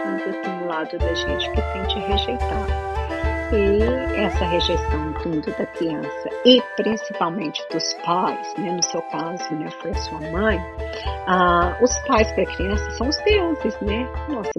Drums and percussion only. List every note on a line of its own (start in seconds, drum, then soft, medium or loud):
1.00 bombo low medium
1.27 bombo low medium
1.54 bombo low medium
1.84 bombo low medium
2.12 bombo low medium
2.40 bombo low medium
2.54 bombo low medium
2.68 bombo low medium
2.96 bombo low medium
3.23 bombo low medium
3.50 bombo low medium
3.65 bombo low medium
3.78 bombo low medium
4.06 bombo low medium
4.34 bombo low medium
4.61 bombo low medium
4.75 bombo low medium
4.88 bombo low medium
5.16 bombo rim medium
5.16 bombo low soft
9.93 bombo low medium
10.35 bombo low soft
10.49 bombo low medium
10.77 bombo low soft
11.05 bombo low medium
11.48 bombo low soft
11.62 bombo low medium
11.90 bombo low soft
12.17 bombo low medium
12.60 bombo low medium
12.73 bombo low medium
13.01 bombo low soft
13.30 bombo low medium
13.86 bombo low medium
14.14 bombo rim soft
14.14 bombo low soft